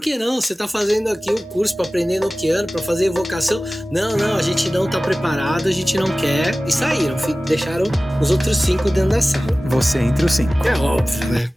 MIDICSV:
0, 0, Header, 1, 5, 480
1, 0, Start_track
1, 0, Tempo, 468750
1, 450, Time_signature, 4, 2, 24, 8
1, 11674, End_track
2, 0, Start_track
2, 0, Title_t, "Clean electric guitar"
2, 0, Program_c, 0, 27
2, 4248, Note_on_c, 0, 49, 84
2, 4276, Note_on_c, 0, 58, 75
2, 4304, Note_on_c, 0, 64, 76
2, 4332, Note_on_c, 0, 75, 96
2, 4960, Note_off_c, 0, 49, 0
2, 4972, Note_on_c, 0, 49, 74
2, 4981, Note_off_c, 0, 58, 0
2, 4995, Note_off_c, 0, 64, 0
2, 5001, Note_on_c, 0, 58, 66
2, 5009, Note_off_c, 0, 75, 0
2, 5028, Note_on_c, 0, 64, 67
2, 5052, Note_on_c, 0, 75, 82
2, 6154, Note_off_c, 0, 49, 0
2, 6167, Note_on_c, 0, 49, 85
2, 6183, Note_off_c, 0, 58, 0
2, 6194, Note_on_c, 0, 58, 76
2, 6197, Note_off_c, 0, 64, 0
2, 6209, Note_off_c, 0, 75, 0
2, 6222, Note_on_c, 0, 64, 79
2, 6248, Note_on_c, 0, 75, 92
2, 6877, Note_off_c, 0, 49, 0
2, 6890, Note_on_c, 0, 49, 74
2, 6900, Note_off_c, 0, 58, 0
2, 6913, Note_off_c, 0, 64, 0
2, 6919, Note_on_c, 0, 58, 68
2, 6927, Note_off_c, 0, 75, 0
2, 6947, Note_on_c, 0, 64, 68
2, 6973, Note_on_c, 0, 75, 81
2, 8074, Note_off_c, 0, 49, 0
2, 8086, Note_on_c, 0, 49, 85
2, 8099, Note_off_c, 0, 58, 0
2, 8112, Note_on_c, 0, 58, 78
2, 8116, Note_off_c, 0, 64, 0
2, 8129, Note_off_c, 0, 75, 0
2, 8140, Note_on_c, 0, 64, 77
2, 8165, Note_on_c, 0, 75, 94
2, 8790, Note_off_c, 0, 49, 0
2, 8803, Note_on_c, 0, 49, 72
2, 8818, Note_off_c, 0, 58, 0
2, 8830, Note_on_c, 0, 58, 64
2, 8833, Note_off_c, 0, 64, 0
2, 8845, Note_off_c, 0, 75, 0
2, 8858, Note_on_c, 0, 64, 67
2, 8884, Note_on_c, 0, 75, 78
2, 9992, Note_off_c, 0, 49, 0
2, 10004, Note_on_c, 0, 49, 85
2, 10018, Note_off_c, 0, 58, 0
2, 10032, Note_off_c, 0, 64, 0
2, 10032, Note_on_c, 0, 58, 78
2, 10044, Note_off_c, 0, 75, 0
2, 10058, Note_on_c, 0, 64, 79
2, 10088, Note_on_c, 0, 75, 92
2, 10714, Note_off_c, 0, 49, 0
2, 10726, Note_on_c, 0, 49, 75
2, 10739, Note_off_c, 0, 58, 0
2, 10750, Note_on_c, 0, 58, 68
2, 10751, Note_off_c, 0, 64, 0
2, 10767, Note_off_c, 0, 75, 0
2, 10780, Note_on_c, 0, 64, 67
2, 10805, Note_on_c, 0, 75, 80
2, 11674, Note_off_c, 0, 49, 0
2, 11674, Note_off_c, 0, 58, 0
2, 11674, Note_off_c, 0, 64, 0
2, 11674, Note_off_c, 0, 75, 0
2, 11674, End_track
3, 0, Start_track
3, 0, Title_t, "Ambient pad"
3, 0, Program_c, 1, 92
3, 436, Note_on_c, 1, 75, 84
3, 437, Note_on_c, 1, 37, 75
3, 438, Note_on_c, 1, 58, 71
3, 439, Note_on_c, 1, 64, 71
3, 442, Note_on_c, 1, 44, 71
3, 4244, Note_off_c, 1, 75, 0
3, 4299, Note_on_c, 1, 73, 89
3, 8082, Note_off_c, 1, 37, 0
3, 8083, Note_off_c, 1, 58, 0
3, 8083, Note_off_c, 1, 64, 0
3, 8085, Note_off_c, 1, 44, 0
3, 8096, Note_off_c, 1, 73, 0
3, 8132, Note_on_c, 1, 49, 79
3, 8132, Note_on_c, 1, 56, 72
3, 8133, Note_on_c, 1, 58, 76
3, 8133, Note_on_c, 1, 64, 89
3, 8134, Note_on_c, 1, 75, 76
3, 11674, Note_off_c, 1, 49, 0
3, 11674, Note_off_c, 1, 56, 0
3, 11674, Note_off_c, 1, 58, 0
3, 11674, Note_off_c, 1, 64, 0
3, 11674, Note_off_c, 1, 75, 0
3, 11674, End_track
4, 0, Start_track
4, 0, Title_t, "Detuned saw bass"
4, 0, Program_c, 2, 39
4, 8124, Note_on_c, 2, 37, 82
4, 11674, Note_off_c, 2, 37, 0
4, 11674, End_track
5, 0, Start_track
5, 0, Title_t, "Drums"
5, 445, Note_on_c, 9, 42, 54
5, 547, Note_off_c, 9, 42, 0
5, 829, Note_on_c, 9, 42, 52
5, 919, Note_off_c, 9, 42, 0
5, 919, Note_on_c, 9, 42, 54
5, 1021, Note_off_c, 9, 42, 0
5, 1311, Note_on_c, 9, 42, 29
5, 1311, Note_on_c, 9, 77, 61
5, 1401, Note_off_c, 9, 42, 0
5, 1401, Note_on_c, 9, 42, 52
5, 1413, Note_off_c, 9, 77, 0
5, 1503, Note_off_c, 9, 42, 0
5, 1884, Note_on_c, 9, 42, 53
5, 1986, Note_off_c, 9, 42, 0
5, 2273, Note_on_c, 9, 42, 27
5, 2273, Note_on_c, 9, 77, 57
5, 2361, Note_off_c, 9, 42, 0
5, 2361, Note_on_c, 9, 42, 54
5, 2376, Note_off_c, 9, 77, 0
5, 2463, Note_off_c, 9, 42, 0
5, 2750, Note_on_c, 9, 42, 52
5, 2842, Note_off_c, 9, 42, 0
5, 2842, Note_on_c, 9, 42, 51
5, 2945, Note_off_c, 9, 42, 0
5, 3234, Note_on_c, 9, 42, 28
5, 3234, Note_on_c, 9, 77, 60
5, 3326, Note_off_c, 9, 42, 0
5, 3326, Note_on_c, 9, 42, 54
5, 3337, Note_off_c, 9, 77, 0
5, 3429, Note_off_c, 9, 42, 0
5, 3567, Note_on_c, 9, 77, 49
5, 3669, Note_off_c, 9, 77, 0
5, 3806, Note_on_c, 9, 42, 56
5, 3909, Note_off_c, 9, 42, 0
5, 4199, Note_on_c, 9, 42, 29
5, 4289, Note_off_c, 9, 42, 0
5, 4289, Note_on_c, 9, 42, 52
5, 4391, Note_off_c, 9, 42, 0
5, 4679, Note_on_c, 9, 42, 55
5, 4768, Note_off_c, 9, 42, 0
5, 4768, Note_on_c, 9, 42, 53
5, 4870, Note_off_c, 9, 42, 0
5, 5156, Note_on_c, 9, 42, 30
5, 5156, Note_on_c, 9, 77, 60
5, 5246, Note_off_c, 9, 42, 0
5, 5246, Note_on_c, 9, 42, 54
5, 5259, Note_off_c, 9, 77, 0
5, 5349, Note_off_c, 9, 42, 0
5, 5725, Note_on_c, 9, 42, 54
5, 5828, Note_off_c, 9, 42, 0
5, 6119, Note_on_c, 9, 42, 28
5, 6119, Note_on_c, 9, 77, 55
5, 6206, Note_off_c, 9, 42, 0
5, 6206, Note_on_c, 9, 42, 50
5, 6221, Note_off_c, 9, 77, 0
5, 6308, Note_off_c, 9, 42, 0
5, 6597, Note_on_c, 9, 42, 52
5, 6685, Note_off_c, 9, 42, 0
5, 6685, Note_on_c, 9, 42, 52
5, 6788, Note_off_c, 9, 42, 0
5, 7075, Note_on_c, 9, 42, 29
5, 7075, Note_on_c, 9, 77, 58
5, 7167, Note_off_c, 9, 42, 0
5, 7167, Note_on_c, 9, 42, 54
5, 7177, Note_off_c, 9, 77, 0
5, 7270, Note_off_c, 9, 42, 0
5, 7406, Note_on_c, 9, 77, 47
5, 7509, Note_off_c, 9, 77, 0
5, 7648, Note_on_c, 9, 42, 54
5, 7750, Note_off_c, 9, 42, 0
5, 7798, Note_on_c, 9, 77, 34
5, 7900, Note_off_c, 9, 77, 0
5, 8039, Note_on_c, 9, 42, 27
5, 8125, Note_on_c, 9, 36, 113
5, 8129, Note_off_c, 9, 42, 0
5, 8129, Note_on_c, 9, 42, 57
5, 8228, Note_off_c, 9, 36, 0
5, 8231, Note_off_c, 9, 42, 0
5, 8516, Note_on_c, 9, 42, 55
5, 8605, Note_off_c, 9, 42, 0
5, 8605, Note_on_c, 9, 26, 95
5, 8605, Note_on_c, 9, 42, 56
5, 8707, Note_off_c, 9, 26, 0
5, 8707, Note_off_c, 9, 42, 0
5, 8844, Note_on_c, 9, 36, 58
5, 8946, Note_off_c, 9, 36, 0
5, 8997, Note_on_c, 9, 42, 31
5, 8997, Note_on_c, 9, 77, 63
5, 9085, Note_off_c, 9, 42, 0
5, 9085, Note_on_c, 9, 42, 56
5, 9100, Note_off_c, 9, 77, 0
5, 9188, Note_off_c, 9, 42, 0
5, 9324, Note_on_c, 9, 36, 94
5, 9427, Note_off_c, 9, 36, 0
5, 9567, Note_on_c, 9, 26, 103
5, 9567, Note_on_c, 9, 42, 58
5, 9670, Note_off_c, 9, 26, 0
5, 9670, Note_off_c, 9, 42, 0
5, 9714, Note_on_c, 9, 36, 101
5, 9816, Note_off_c, 9, 36, 0
5, 9955, Note_on_c, 9, 42, 29
5, 9955, Note_on_c, 9, 77, 61
5, 10045, Note_on_c, 9, 36, 117
5, 10046, Note_off_c, 9, 42, 0
5, 10046, Note_on_c, 9, 42, 54
5, 10058, Note_off_c, 9, 77, 0
5, 10147, Note_off_c, 9, 36, 0
5, 10149, Note_off_c, 9, 42, 0
5, 10437, Note_on_c, 9, 42, 57
5, 10524, Note_off_c, 9, 42, 0
5, 10524, Note_on_c, 9, 26, 101
5, 10524, Note_on_c, 9, 42, 58
5, 10627, Note_off_c, 9, 26, 0
5, 10627, Note_off_c, 9, 42, 0
5, 10766, Note_on_c, 9, 36, 61
5, 10869, Note_off_c, 9, 36, 0
5, 10919, Note_on_c, 9, 42, 31
5, 10919, Note_on_c, 9, 77, 62
5, 11009, Note_off_c, 9, 42, 0
5, 11009, Note_on_c, 9, 42, 59
5, 11021, Note_off_c, 9, 77, 0
5, 11111, Note_off_c, 9, 42, 0
5, 11247, Note_on_c, 9, 36, 104
5, 11249, Note_on_c, 9, 77, 49
5, 11349, Note_off_c, 9, 36, 0
5, 11352, Note_off_c, 9, 77, 0
5, 11486, Note_on_c, 9, 26, 105
5, 11486, Note_on_c, 9, 42, 55
5, 11589, Note_off_c, 9, 26, 0
5, 11589, Note_off_c, 9, 42, 0
5, 11637, Note_on_c, 9, 36, 110
5, 11674, Note_off_c, 9, 36, 0
5, 11674, End_track
0, 0, End_of_file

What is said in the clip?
que não? Você tá fazendo aqui o curso para aprender no piano, para fazer evocação. Não, não, a gente não tá preparado, a gente não quer. E saíram, deixaram os outros cinco dentro da sala. Você entre os cinco. É óbvio, né?